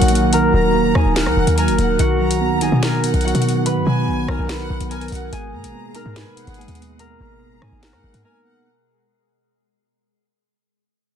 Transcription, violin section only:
Already playing: F#5
0.54 A#5
1.16 F#5
1.58 G#5
1.78 F#5
2.20 A#5
2.83 G#5
3.03 F#5
3.87 G#5
4.49 F#5
4.91 G#5
5.12 F#5
5.53 A#5
6.16 G#5
6.37 F#5
7.20 A#5
7.83 F#5
8.24 G#5
8.45 F#5

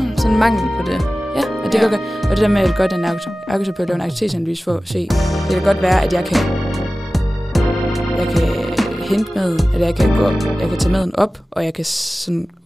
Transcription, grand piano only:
Already playing: G#3 D#4 G#4 C5 D#5 G5
0.15 C3 A#3 D#4 G4 C5
1.39 C3 A#3 D4 G#4 C5
1.46 D#4
5.08 D#3 G3 D#4 F4 D5
6.32 G2 A#3 D#4 G4 C#5
7.52 G#2 A#3 F4 G#4
7.58 B4
7.64 C5
9.97 A2 G3 D#4 G4
10.03 A3 D5

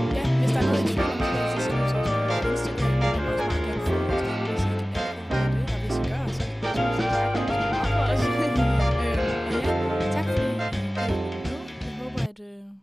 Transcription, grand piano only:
0.59 G3 C4 D4 E4 C5
0.96 G3 C4 D#4 F4 A4
1.56 G3 C4 D#4 F4 A4
3.86 A3 C4 D#4 F4 G4
5.30 A#3 C4 D4 D#4 G4
5.89 A3 C4 D#4 F4 G4
6.74 A#3 C4 D4 F4 G#4
7.34 A#3 C4 D4 F4 G#4
8.18 A#3 C4 D4 F4 G#4
9.63 G3 C4 D#4 F4 A4
11.09 G3 C4 D#4 F4 A4

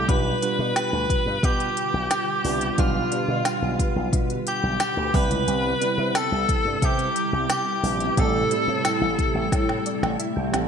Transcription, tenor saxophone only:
Already playing: G4
0.09 B4
0.77 B4
1.44 G4
2.80 F4
4.48 G4
5.15 B4
6.17 A4
6.84 G4
7.52 G4
8.19 A4

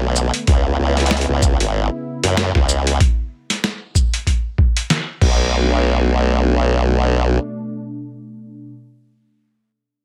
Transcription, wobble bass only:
Already playing: B1
0.48 C#2
0.79 C#2
1.29 C#2
1.61 G#1
2.24 F#2
2.55 C#2
5.22 B1

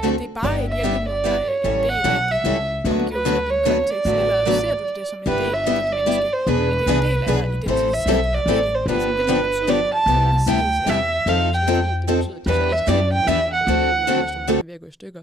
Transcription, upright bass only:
Already playing: D2
0.43 G1
1.64 A1
2.04 B1
2.44 C#2
2.84 D2
4.05 A1
5.26 G1
6.47 E1
6.86 C2
7.26 B1
7.66 A1
8.06 B1
8.46 A1
8.86 G1
10.06 C2
10.46 D2
10.86 E2
11.26 F2
12.46 E2
12.87 F#2
13.27 E2
13.67 D2

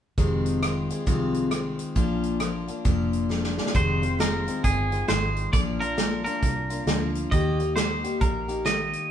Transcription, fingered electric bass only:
0.18 F1
1.07 C2
1.96 A#1
2.85 F1
3.75 F1
4.64 G1
5.09 G#1
5.53 A#1
6.43 C2
6.87 D2
7.32 D#2
8.21 A#1

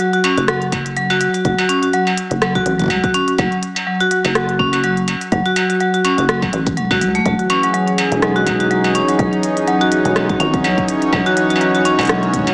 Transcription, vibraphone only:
0.00 F#3
0.13 F#4
0.24 C#4
0.38 F#4
0.48 F#3
0.97 F#3
1.10 F#4
1.21 F#3
1.34 F#4
1.45 F#3
1.58 F#4
1.69 C#4
1.83 F#4
1.93 F#3
2.42 F#3
2.55 F#4
2.66 F#3
2.79 F#4
2.90 F#3
3.04 F#4
3.14 C#4
3.28 F#4
3.39 F#3
3.87 F#3
4.00 F#4
4.11 F#3
4.25 F#4
4.35 F#3
4.49 F#4
4.59 C#4
4.73 F#4
4.84 F#3
5.32 F#3
5.46 F#4
5.56 F#3
5.70 F#4
5.80 F#3
5.94 F#4
6.05 C#4
6.18 F#4
6.29 F#3
6.77 F#3
6.91 F#4
7.01 F#3
7.15 A3
7.26 F#3
7.39 F#4
7.50 C#4
7.63 F#3
7.74 F#3
8.22 F#3
8.36 F#4
8.47 F#3
8.60 F#4
8.71 F#3
8.84 F#4
8.95 C#4
9.08 F#3
9.19 F#3
9.67 F#3
9.81 F#4
9.92 F#3
10.05 F#4
10.16 F#3
10.29 F#4
10.40 C#4
10.54 F#3
10.64 F#3
11.13 F#3
11.26 F#4
11.37 F#3
11.50 F#4
11.61 F#3
11.75 F#4
11.85 C#4
11.99 F#3
12.09 F#3

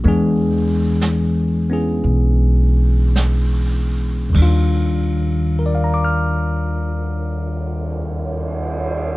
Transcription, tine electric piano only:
0.04 E3 G#3 B3 D4
0.08 G#4
1.70 B3 C#4 E4 G#4
4.30 D#2 D#3
4.35 G3 D4
4.42 F4
5.59 A#4
5.66 D5
5.75 F5
5.84 A#5
5.94 D6
6.05 F6

